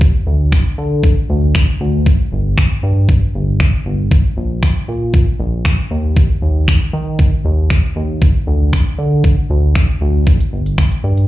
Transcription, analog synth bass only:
0, 0, Header, 1, 2, 480
1, 0, Start_track
1, 0, Tempo, 512821
1, 11, Time_signature, 4, 2, 24, 8
1, 10555, End_track
2, 0, Start_track
2, 0, Title_t, "Analog synth bass"
2, 0, Program_c, 0, 38
2, 0, Note_on_c, 0, 39, 99
2, 120, Note_off_c, 0, 39, 0
2, 250, Note_on_c, 0, 38, 88
2, 600, Note_off_c, 0, 38, 0
2, 731, Note_on_c, 0, 50, 88
2, 1080, Note_off_c, 0, 50, 0
2, 1211, Note_on_c, 0, 38, 95
2, 1560, Note_off_c, 0, 38, 0
2, 1690, Note_on_c, 0, 38, 101
2, 2040, Note_off_c, 0, 38, 0
2, 2171, Note_on_c, 0, 31, 87
2, 2520, Note_off_c, 0, 31, 0
2, 2650, Note_on_c, 0, 43, 91
2, 2999, Note_off_c, 0, 43, 0
2, 3130, Note_on_c, 0, 31, 100
2, 3480, Note_off_c, 0, 31, 0
2, 3611, Note_on_c, 0, 31, 97
2, 3960, Note_off_c, 0, 31, 0
2, 4090, Note_on_c, 0, 34, 91
2, 4440, Note_off_c, 0, 34, 0
2, 4570, Note_on_c, 0, 46, 86
2, 4920, Note_off_c, 0, 46, 0
2, 5050, Note_on_c, 0, 34, 100
2, 5400, Note_off_c, 0, 34, 0
2, 5531, Note_on_c, 0, 39, 104
2, 5880, Note_off_c, 0, 39, 0
2, 6011, Note_on_c, 0, 39, 86
2, 6360, Note_off_c, 0, 39, 0
2, 6490, Note_on_c, 0, 51, 88
2, 6840, Note_off_c, 0, 51, 0
2, 6970, Note_on_c, 0, 39, 98
2, 7320, Note_off_c, 0, 39, 0
2, 7451, Note_on_c, 0, 39, 100
2, 7800, Note_off_c, 0, 39, 0
2, 7930, Note_on_c, 0, 38, 88
2, 8280, Note_off_c, 0, 38, 0
2, 8410, Note_on_c, 0, 50, 88
2, 8760, Note_off_c, 0, 50, 0
2, 8891, Note_on_c, 0, 38, 100
2, 9241, Note_off_c, 0, 38, 0
2, 9370, Note_on_c, 0, 38, 98
2, 9720, Note_off_c, 0, 38, 0
2, 9851, Note_on_c, 0, 31, 89
2, 10200, Note_off_c, 0, 31, 0
2, 10332, Note_on_c, 0, 43, 86
2, 10555, Note_off_c, 0, 43, 0
2, 10555, End_track
0, 0, End_of_file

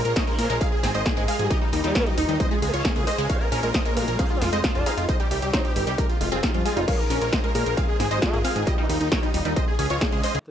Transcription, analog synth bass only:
0, 0, Header, 1, 2, 480
1, 0, Start_track
1, 0, Tempo, 447761
1, 1613, Time_signature, 4, 2, 24, 8
1, 11141, End_track
2, 0, Start_track
2, 0, Title_t, "Analog synth bass"
2, 0, Program_c, 0, 38
2, 55, Note_on_c, 0, 34, 81
2, 155, Note_off_c, 0, 34, 0
2, 413, Note_on_c, 0, 46, 98
2, 514, Note_off_c, 0, 46, 0
2, 534, Note_on_c, 0, 34, 85
2, 634, Note_off_c, 0, 34, 0
2, 894, Note_on_c, 0, 32, 91
2, 995, Note_off_c, 0, 32, 0
2, 1014, Note_on_c, 0, 32, 86
2, 1115, Note_off_c, 0, 32, 0
2, 1256, Note_on_c, 0, 32, 83
2, 1355, Note_off_c, 0, 32, 0
2, 1494, Note_on_c, 0, 32, 84
2, 1595, Note_off_c, 0, 32, 0
2, 1854, Note_on_c, 0, 39, 92
2, 1954, Note_off_c, 0, 39, 0
2, 1974, Note_on_c, 0, 39, 82
2, 2075, Note_off_c, 0, 39, 0
2, 2333, Note_on_c, 0, 27, 101
2, 2434, Note_off_c, 0, 27, 0
2, 2453, Note_on_c, 0, 39, 82
2, 2554, Note_off_c, 0, 39, 0
2, 2813, Note_on_c, 0, 37, 98
2, 2914, Note_off_c, 0, 37, 0
2, 2934, Note_on_c, 0, 37, 82
2, 3034, Note_off_c, 0, 37, 0
2, 3173, Note_on_c, 0, 37, 78
2, 3274, Note_off_c, 0, 37, 0
2, 3414, Note_on_c, 0, 37, 83
2, 3515, Note_off_c, 0, 37, 0
2, 3773, Note_on_c, 0, 34, 91
2, 3874, Note_off_c, 0, 34, 0
2, 3892, Note_on_c, 0, 34, 85
2, 3994, Note_off_c, 0, 34, 0
2, 4252, Note_on_c, 0, 46, 99
2, 4354, Note_off_c, 0, 46, 0
2, 4373, Note_on_c, 0, 34, 83
2, 4474, Note_off_c, 0, 34, 0
2, 4732, Note_on_c, 0, 29, 96
2, 4834, Note_off_c, 0, 29, 0
2, 4853, Note_on_c, 0, 29, 85
2, 4954, Note_off_c, 0, 29, 0
2, 5093, Note_on_c, 0, 29, 78
2, 5194, Note_off_c, 0, 29, 0
2, 5333, Note_on_c, 0, 29, 83
2, 5434, Note_off_c, 0, 29, 0
2, 5694, Note_on_c, 0, 36, 92
2, 5795, Note_off_c, 0, 36, 0
2, 5815, Note_on_c, 0, 36, 85
2, 5915, Note_off_c, 0, 36, 0
2, 6175, Note_on_c, 0, 31, 102
2, 6275, Note_off_c, 0, 31, 0
2, 6294, Note_on_c, 0, 36, 83
2, 6395, Note_off_c, 0, 36, 0
2, 6654, Note_on_c, 0, 29, 94
2, 6755, Note_off_c, 0, 29, 0
2, 6776, Note_on_c, 0, 29, 84
2, 6875, Note_off_c, 0, 29, 0
2, 7015, Note_on_c, 0, 41, 83
2, 7115, Note_off_c, 0, 41, 0
2, 7255, Note_on_c, 0, 29, 82
2, 7355, Note_off_c, 0, 29, 0
2, 7615, Note_on_c, 0, 34, 96
2, 7715, Note_off_c, 0, 34, 0
2, 7734, Note_on_c, 0, 34, 85
2, 7835, Note_off_c, 0, 34, 0
2, 8095, Note_on_c, 0, 46, 100
2, 8195, Note_off_c, 0, 46, 0
2, 8216, Note_on_c, 0, 34, 87
2, 8316, Note_off_c, 0, 34, 0
2, 8576, Note_on_c, 0, 32, 96
2, 8675, Note_off_c, 0, 32, 0
2, 8696, Note_on_c, 0, 32, 80
2, 8796, Note_off_c, 0, 32, 0
2, 8936, Note_on_c, 0, 32, 81
2, 9035, Note_off_c, 0, 32, 0
2, 9176, Note_on_c, 0, 32, 81
2, 9275, Note_off_c, 0, 32, 0
2, 9534, Note_on_c, 0, 39, 91
2, 9635, Note_off_c, 0, 39, 0
2, 9655, Note_on_c, 0, 39, 85
2, 9755, Note_off_c, 0, 39, 0
2, 10014, Note_on_c, 0, 27, 95
2, 10114, Note_off_c, 0, 27, 0
2, 10135, Note_on_c, 0, 39, 86
2, 10235, Note_off_c, 0, 39, 0
2, 10494, Note_on_c, 0, 37, 100
2, 10595, Note_off_c, 0, 37, 0
2, 10615, Note_on_c, 0, 37, 84
2, 10715, Note_off_c, 0, 37, 0
2, 10853, Note_on_c, 0, 37, 76
2, 10954, Note_off_c, 0, 37, 0
2, 11095, Note_on_c, 0, 37, 85
2, 11141, Note_off_c, 0, 37, 0
2, 11141, End_track
0, 0, End_of_file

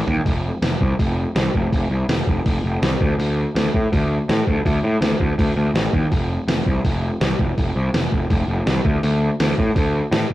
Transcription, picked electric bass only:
0, 0, Header, 1, 2, 480
1, 0, Start_track
1, 0, Tempo, 365408
1, 342, Time_signature, 4, 2, 24, 8
1, 13585, End_track
2, 0, Start_track
2, 0, Title_t, "Picked electric bass"
2, 0, Program_c, 0, 34
2, 96, Note_on_c, 0, 39, 89
2, 263, Note_off_c, 0, 39, 0
2, 335, Note_on_c, 0, 29, 81
2, 668, Note_off_c, 0, 29, 0
2, 818, Note_on_c, 0, 29, 91
2, 985, Note_off_c, 0, 29, 0
2, 1060, Note_on_c, 0, 36, 79
2, 1226, Note_off_c, 0, 36, 0
2, 1303, Note_on_c, 0, 29, 84
2, 1633, Note_off_c, 0, 29, 0
2, 1782, Note_on_c, 0, 36, 92
2, 1948, Note_off_c, 0, 36, 0
2, 2025, Note_on_c, 0, 29, 101
2, 2190, Note_off_c, 0, 29, 0
2, 2265, Note_on_c, 0, 29, 86
2, 2430, Note_off_c, 0, 29, 0
2, 2495, Note_on_c, 0, 36, 77
2, 2664, Note_off_c, 0, 36, 0
2, 2741, Note_on_c, 0, 29, 89
2, 2908, Note_off_c, 0, 29, 0
2, 2983, Note_on_c, 0, 29, 75
2, 3149, Note_off_c, 0, 29, 0
2, 3228, Note_on_c, 0, 29, 77
2, 3393, Note_off_c, 0, 29, 0
2, 3467, Note_on_c, 0, 29, 91
2, 3632, Note_off_c, 0, 29, 0
2, 3706, Note_on_c, 0, 36, 93
2, 3872, Note_off_c, 0, 36, 0
2, 3951, Note_on_c, 0, 38, 106
2, 4115, Note_off_c, 0, 38, 0
2, 4186, Note_on_c, 0, 38, 86
2, 4517, Note_off_c, 0, 38, 0
2, 4669, Note_on_c, 0, 38, 91
2, 4834, Note_off_c, 0, 38, 0
2, 4916, Note_on_c, 0, 45, 73
2, 5078, Note_off_c, 0, 45, 0
2, 5152, Note_on_c, 0, 38, 87
2, 5481, Note_off_c, 0, 38, 0
2, 5637, Note_on_c, 0, 45, 97
2, 5799, Note_off_c, 0, 45, 0
2, 5874, Note_on_c, 0, 38, 88
2, 6037, Note_off_c, 0, 38, 0
2, 6112, Note_on_c, 0, 38, 82
2, 6276, Note_off_c, 0, 38, 0
2, 6350, Note_on_c, 0, 45, 85
2, 6515, Note_off_c, 0, 45, 0
2, 6582, Note_on_c, 0, 38, 93
2, 6749, Note_off_c, 0, 38, 0
2, 6829, Note_on_c, 0, 38, 81
2, 6994, Note_off_c, 0, 38, 0
2, 7068, Note_on_c, 0, 38, 84
2, 7234, Note_off_c, 0, 38, 0
2, 7306, Note_on_c, 0, 38, 85
2, 7472, Note_off_c, 0, 38, 0
2, 7541, Note_on_c, 0, 33, 95
2, 7709, Note_off_c, 0, 33, 0
2, 7793, Note_on_c, 0, 39, 99
2, 7956, Note_off_c, 0, 39, 0
2, 8037, Note_on_c, 0, 29, 87
2, 8364, Note_off_c, 0, 29, 0
2, 8508, Note_on_c, 0, 29, 84
2, 8673, Note_off_c, 0, 29, 0
2, 8752, Note_on_c, 0, 36, 75
2, 8916, Note_off_c, 0, 36, 0
2, 8990, Note_on_c, 0, 29, 86
2, 9319, Note_off_c, 0, 29, 0
2, 9475, Note_on_c, 0, 36, 85
2, 9637, Note_off_c, 0, 36, 0
2, 9710, Note_on_c, 0, 29, 96
2, 9875, Note_off_c, 0, 29, 0
2, 9953, Note_on_c, 0, 29, 88
2, 10116, Note_off_c, 0, 29, 0
2, 10193, Note_on_c, 0, 36, 90
2, 10356, Note_off_c, 0, 36, 0
2, 10430, Note_on_c, 0, 29, 92
2, 10594, Note_off_c, 0, 29, 0
2, 10669, Note_on_c, 0, 29, 81
2, 10833, Note_off_c, 0, 29, 0
2, 10902, Note_on_c, 0, 29, 87
2, 11069, Note_off_c, 0, 29, 0
2, 11140, Note_on_c, 0, 29, 88
2, 11307, Note_off_c, 0, 29, 0
2, 11377, Note_on_c, 0, 36, 90
2, 11545, Note_off_c, 0, 36, 0
2, 11623, Note_on_c, 0, 38, 102
2, 11789, Note_off_c, 0, 38, 0
2, 11863, Note_on_c, 0, 38, 94
2, 12193, Note_off_c, 0, 38, 0
2, 12349, Note_on_c, 0, 38, 93
2, 12512, Note_off_c, 0, 38, 0
2, 12584, Note_on_c, 0, 45, 73
2, 12749, Note_off_c, 0, 45, 0
2, 12816, Note_on_c, 0, 38, 81
2, 13148, Note_off_c, 0, 38, 0
2, 13287, Note_on_c, 0, 45, 103
2, 13457, Note_off_c, 0, 45, 0
2, 13535, Note_on_c, 0, 38, 91
2, 13585, Note_off_c, 0, 38, 0
2, 13585, End_track
0, 0, End_of_file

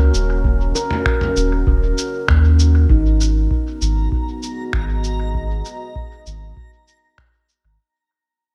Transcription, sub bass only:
0, 0, Header, 1, 2, 480
1, 0, Start_track
1, 0, Key_signature, 5, "minor"
1, 0, Tempo, 612245
1, 348, Time_signature, 4, 2, 24, 8
1, 6695, End_track
2, 0, Start_track
2, 0, Title_t, "Sub bass"
2, 0, Program_c, 0, 38
2, 0, Note_on_c, 0, 37, 98
2, 87, Note_off_c, 0, 37, 0
2, 111, Note_on_c, 0, 27, 91
2, 567, Note_off_c, 0, 27, 0
2, 1070, Note_on_c, 0, 27, 81
2, 1280, Note_off_c, 0, 27, 0
2, 1308, Note_on_c, 0, 27, 86
2, 1519, Note_off_c, 0, 27, 0
2, 1790, Note_on_c, 0, 39, 91
2, 2246, Note_off_c, 0, 39, 0
2, 2272, Note_on_c, 0, 32, 99
2, 2727, Note_off_c, 0, 32, 0
2, 2990, Note_on_c, 0, 32, 80
2, 3200, Note_off_c, 0, 32, 0
2, 3711, Note_on_c, 0, 32, 98
2, 4407, Note_off_c, 0, 32, 0
2, 4911, Note_on_c, 0, 32, 76
2, 5121, Note_off_c, 0, 32, 0
2, 5992, Note_on_c, 0, 32, 84
2, 6095, Note_off_c, 0, 32, 0
2, 6695, End_track
0, 0, End_of_file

